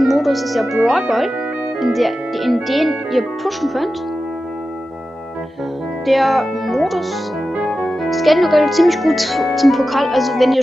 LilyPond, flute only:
\new Staff \with { instrumentName = "Flute" } { \time 4/4 \key e \major \tempo 4 = 137 fis''8 fis''8 fis''8 fis''8 fis''8 fis''8 fis''8 fis''8 | e''8 e''8 e''8 e''8 a''8 a''8 a''8 a''8 | gis''8 gis''8 gis''8 gis''8 gis''8 gis''8 gis''8 gis''8 | \key a \major e''8 cis''8 e''4 a''4 fis''16 e''16 fis''8 |
gis''8 e''8 gis''8 fis''8 e''4 gis''4 | fis''8 e''8 fis''4 b''8 a''8 gis''8 fis''8 | }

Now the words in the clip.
Modus ist ja Broadball in, der, in den ihr pushen könnt. Der Modus ist generell ziemlich gut zum Pokal. Also wenn ihr